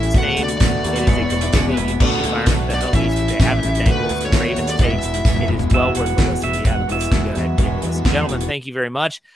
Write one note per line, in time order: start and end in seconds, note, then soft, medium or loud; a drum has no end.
0.00 0.11 A1 medium
0.00 0.14 A2 medium
0.00 0.12 E3 medium
0.00 0.14 E3 medium
0.00 0.12 A3 medium
0.00 0.14 A3 medium
0.00 0.13 C#4 medium
0.00 0.15 C#4 medium
0.00 0.13 E4 medium
0.00 0.15 E4 medium
0.00 0.13 A4 medium
0.00 0.14 A4 medium
0.00 0.13 C#5 medium
0.00 0.15 C#5 medium
0.00 0.18 E5 medium
0.00 closed hi-hat medium
0.13 0.33 D2 loud
0.13 0.36 D3 medium
0.13 0.37 A3 medium
0.13 0.38 B3 medium
0.13 1.08 D4 medium
0.13 0.38 F#4 medium
0.13 1.06 F#4 medium
0.13 1.08 F#4 medium
0.13 1.07 A4 medium
0.13 1.07 B4 medium
0.13 1.06 B4 medium
0.13 1.06 D5 medium
0.13 kick loud
0.13 closed hi-hat medium
0.18 0.40 F#5 loud
0.37 0.56 D2 medium
0.37 0.50 D3 medium
0.37 0.50 A3 medium
0.37 0.50 B3 medium
0.37 0.48 F#4 medium
0.37 closed hi-hat medium
0.43 1.76 D5 medium
0.48 0.60 A3 soft
0.48 0.61 B3 medium
0.48 0.61 F#4 medium
0.48 closed hi-hat medium
0.60 0.80 D2 medium
0.60 0.84 D3 medium
0.60 0.85 A3 medium
0.60 0.85 B3 medium
0.60 0.85 F#4 medium
0.60 kick loud
0.60 snare loud
0.60 closed hi-hat medium
0.60 tambourine medium
0.84 1.03 D#2 medium
0.84 0.97 D3 medium
0.84 0.97 A3 medium
0.84 0.97 B3 medium
0.84 0.96 F#4 medium
0.84 closed hi-hat medium
0.96 1.09 A3 medium
0.96 1.08 B3 medium
0.96 1.08 F#4 medium
0.96 closed hi-hat medium
1.07 1.26 E1 loud
1.07 1.20 E2 medium
1.07 1.20 B2 medium
1.07 1.21 E3 medium
1.07 1.21 G#3 loud
1.07 2.00 B3 medium
1.07 1.20 B3 medium
1.07 2.00 E4 medium
1.07 1.20 E4 medium
1.07 1.99 G#4 medium
1.07 2.01 G#4 medium
1.07 1.99 B4 medium
1.07 2.00 B4 medium
1.07 1.31 C#5 loud
1.07 1.99 E5 medium
1.07 kick loud
1.07 closed hi-hat medium
1.21 1.44 E3 soft
1.21 1.43 G#3 soft
1.21 1.42 B3 medium
1.21 1.42 E4 medium
1.30 1.49 E1 medium
1.30 1.54 C#5 medium
1.30 closed hi-hat medium
1.41 1.54 E3 medium
1.41 1.54 G#3 soft
1.41 1.55 B3 soft
1.41 1.55 E4 medium
1.41 closed hi-hat medium
1.53 1.72 E1 medium
1.53 1.78 E2 medium
1.53 1.78 B2 medium
1.53 1.76 E3 medium
1.53 1.77 G#3 medium
1.53 1.77 B3 medium
1.53 1.66 C#5 loud
1.53 kick loud
1.53 snare loud
1.53 closed hi-hat medium
1.53 tambourine loud
1.57 1.79 E4 medium
1.69 2.01 B4 medium
1.77 1.96 E1 loud
1.77 2.00 E3 medium
1.77 2.01 G#3 medium
1.77 2.00 B3 medium
1.77 2.02 E4 medium
1.77 closed hi-hat medium
1.88 closed hi-hat medium
2.00 2.19 D2 loud
2.00 2.21 D3 medium
2.00 2.22 A3 medium
2.00 2.23 B3 medium
2.00 2.93 D4 medium
2.00 2.92 F#4 medium
2.00 2.93 F#4 medium
2.00 2.23 F#4 loud
2.00 2.93 A4 medium
2.00 2.58 A4 medium
2.00 2.93 B4 medium
2.00 2.92 B4 medium
2.00 2.92 D5 medium
2.00 kick loud
2.00 crash loud
2.23 2.42 D2 medium
2.23 2.35 D3 medium
2.23 2.36 A3 medium
2.23 2.35 B3 medium
2.23 2.34 F#4 medium
2.23 closed hi-hat medium
2.36 2.47 A3 medium
2.36 2.47 B3 medium
2.36 2.47 F#4 medium
2.46 2.84 B1 medium
2.46 2.68 D3 medium
2.46 2.70 A3 medium
2.46 2.70 B3 medium
2.46 2.71 F#4 medium
2.46 kick loud
2.46 snare loud
2.46 closed hi-hat medium
2.46 tambourine medium
2.70 2.82 D3 medium
2.70 2.83 A3 medium
2.70 2.82 B3 medium
2.70 2.81 F#4 medium
2.70 closed hi-hat medium
2.74 2.94 D5 loud
2.81 2.93 A3 medium
2.81 2.94 B3 soft
2.81 2.94 F#4 medium
2.81 closed hi-hat medium
2.93 3.30 A1 medium
2.93 3.05 A2 medium
2.93 3.06 E3 medium
2.93 3.06 A3 medium
2.93 3.86 C#4 medium
2.93 3.04 C#4 medium
2.93 3.85 E4 medium
2.93 3.86 E4 medium
2.93 3.03 E4 medium
2.93 3.85 A4 medium
2.93 3.84 A4 medium
2.93 3.85 C#5 medium
2.93 3.86 C#5 medium
2.93 3.90 E5 loud
2.93 kick loud
2.93 closed hi-hat medium
3.04 3.30 A3 soft
3.04 3.29 C#4 soft
3.04 3.28 E4 medium
3.16 closed hi-hat medium
3.28 3.40 A3 soft
3.28 3.40 C#4 soft
3.28 3.41 E4 medium
3.28 closed hi-hat medium
3.40 3.58 A1 loud
3.40 3.64 A2 medium
3.40 3.62 E3 medium
3.40 3.63 A3 medium
3.40 3.63 C#4 medium
3.40 3.64 E4 medium
3.40 kick loud
3.40 snare loud
3.40 closed hi-hat medium
3.40 tambourine loud
3.63 3.82 A1 medium
3.63 3.75 E3 medium
3.63 3.75 A3 medium
3.63 3.75 C#4 medium
3.63 3.74 E4 medium
3.63 closed hi-hat medium
3.75 3.86 A3 soft
3.75 3.87 C#4 soft
3.75 3.87 E4 medium
3.75 closed hi-hat medium
3.85 4.05 D2 medium
3.85 4.08 D3 medium
3.85 4.09 A3 medium
3.85 4.10 B3 medium
3.85 4.78 D4 medium
3.85 4.79 D4 medium
3.85 4.78 F#4 medium
3.85 4.11 F#4 medium
3.85 4.78 A4 medium
3.85 4.78 B4 medium
3.85 kick loud
3.85 closed hi-hat medium
3.91 4.25 B4 medium
4.09 4.28 D2 medium
4.09 4.22 D3 medium
4.09 4.22 A3 medium
4.09 4.22 B3 medium
4.09 4.20 F#4 medium
4.09 closed hi-hat medium
4.21 4.32 A3 soft
4.21 4.33 B3 soft
4.21 4.33 F#4 medium
4.21 closed hi-hat medium
4.25 4.69 C#5 medium
4.32 4.51 D2 medium
4.32 4.54 D3 medium
4.32 4.56 A3 medium
4.32 4.56 B3 medium
4.32 4.57 F#4 medium
4.32 kick loud
4.32 snare loud
4.32 closed hi-hat medium
4.32 tambourine medium
4.55 4.75 D#2 medium
4.55 4.68 D3 medium
4.55 4.68 A3 medium
4.55 4.68 B3 medium
4.55 4.67 F#4 medium
4.55 closed hi-hat medium
4.67 4.81 A3 soft
4.67 4.81 B3 medium
4.67 4.80 F#4 medium
4.67 4.81 D5 medium
4.67 closed hi-hat medium
4.76 4.98 E1 medium
4.76 5.22 E2 medium
4.76 5.72 B3 medium
4.76 5.71 E4 medium
4.76 5.71 G#4 medium
4.76 5.71 B4 medium
4.76 kick loud
4.76 closed hi-hat medium
4.80 4.92 E2 medium
4.80 4.92 B2 medium
4.80 4.92 E3 medium
4.80 4.91 G#3 medium
4.80 4.91 B3 medium
4.80 4.90 E4 medium
4.80 5.72 G#4 medium
4.80 5.47 E5 medium
4.91 5.15 E3 soft
4.91 5.14 G#3 soft
4.91 5.14 B3 soft
4.91 5.12 E4 medium
5.03 5.22 E1 medium
5.03 closed hi-hat medium
5.14 5.27 E3 soft
5.14 5.27 G#3 soft
5.14 5.27 B3 soft
5.14 5.26 E4 medium
5.14 closed hi-hat medium
5.23 5.44 E1 medium
5.23 5.69 E2 medium
5.23 kick loud
5.23 snare medium
5.23 tambourine medium
5.28 5.50 E2 medium
5.28 5.51 B2 medium
5.28 5.49 E3 medium
5.28 5.50 G#3 medium
5.28 5.51 B3 medium
5.28 5.51 E4 medium
5.36 high tom medium
5.46 5.71 B3 medium
5.46 5.70 E4 medium
5.46 mid tom medium
5.50 5.68 E1 medium
5.50 5.62 E3 medium
5.50 5.62 G#3 medium
5.50 5.62 B3 medium
5.50 5.60 E4 medium
5.59 5.72 G#3 soft
5.59 5.72 B3 soft
5.59 5.73 E4 soft
5.59 floor tom medium
5.64 5.72 E3 soft
5.70 5.89 E1 medium
5.70 5.96 E2 medium
5.70 5.96 B2 medium
5.70 5.93 E3 medium
5.70 5.93 G#3 medium
5.70 5.95 B3 medium
5.70 8.51 E4 medium
5.70 8.51 F#4 medium
5.70 5.96 F#4 medium
5.70 8.51 G#4 medium
5.70 8.51 B4 medium
5.70 kick loud
5.70 closed hi-hat medium
5.74 5.96 E5 loud
5.95 6.13 E1 medium
5.95 6.07 E3 medium
5.95 6.07 G#3 medium
5.95 6.07 B3 medium
5.95 6.06 F#4 medium
5.95 6.42 F#5 medium
5.95 closed hi-hat medium
6.06 6.17 E3 soft
6.06 6.17 G#3 soft
6.06 6.18 B3 soft
6.06 closed hi-hat medium
6.18 6.36 E1 medium
6.18 6.42 E2 medium
6.18 6.42 B2 medium
6.18 6.40 E3 medium
6.18 6.41 G#3 medium
6.18 6.42 B3 medium
6.18 6.42 F#4 medium
6.18 kick loud
6.18 snare loud
6.18 closed hi-hat medium
6.41 6.60 E1 medium
6.41 6.54 E3 medium
6.41 6.54 G#3 medium
6.41 6.53 B3 medium
6.41 6.52 F#4 medium
6.41 6.66 E5 medium
6.41 closed hi-hat medium
6.53 6.78 E3 soft
6.53 6.77 G#3 soft
6.53 6.76 B3 medium
6.53 6.76 F#4 medium
6.53 closed hi-hat medium
6.65 6.83 E1 loud
6.65 6.89 F#5 medium
6.65 kick loud
6.65 closed hi-hat medium
6.77 6.86 E3 soft
6.77 6.87 G#3 soft
6.77 6.88 B3 soft
6.77 6.89 F#4 soft
6.88 7.07 E1 medium
6.88 7.10 E2 medium
6.88 7.11 B2 medium
6.88 7.11 E3 medium
6.88 7.11 G#3 medium
6.88 7.12 B3 medium
6.88 7.12 F#4 medium
6.88 closed hi-hat medium
6.92 8.27 E5 medium
7.01 closed hi-hat medium
7.11 7.29 E1 medium
7.11 7.36 E2 medium
7.11 7.36 B2 medium
7.11 7.34 E3 medium
7.11 7.35 G#3 medium
7.11 7.35 B3 medium
7.11 7.36 F#4 medium
7.11 kick loud
7.11 snare loud
7.11 closed hi-hat medium
7.35 7.54 E2 medium
7.35 7.58 E3 medium
7.35 7.58 G#3 medium
7.35 7.58 B3 medium
7.35 7.58 F#4 medium
7.35 snare soft
7.35 closed hi-hat medium
7.58 7.76 E1 medium
7.58 7.82 E2 medium
7.58 7.82 B2 medium
7.58 7.80 E3 medium
7.58 7.81 G#3 medium
7.58 7.82 B3 medium
7.58 7.83 F#4 medium
7.58 kick loud
7.58 closed hi-hat medium
7.81 8.00 E2 medium
7.81 7.93 E3 medium
7.81 7.94 G#3 medium
7.81 7.93 B3 medium
7.81 7.92 F#4 medium
7.81 closed hi-hat medium
7.93 8.04 E3 medium
7.93 8.04 G#3 medium
7.93 8.05 B3 medium
7.93 8.05 F#4 medium
8.04 8.29 E2 medium
8.04 8.23 E2 medium
8.04 8.29 B2 medium
8.04 8.26 E3 medium
8.04 8.27 G#3 medium
8.04 8.28 B3 medium
8.04 8.29 F#4 medium
8.04 kick loud
8.04 snare loud
8.04 closed hi-hat medium
8.28 8.47 E1 medium
8.28 8.40 E3 medium
8.28 8.41 G#3 medium
8.28 8.40 B3 medium
8.28 8.39 F#4 medium
8.28 closed hi-hat medium
8.41 8.51 E3 soft
8.41 8.51 G#3 medium
8.41 8.51 B3 medium
8.41 8.51 F#4 medium
8.41 closed hi-hat medium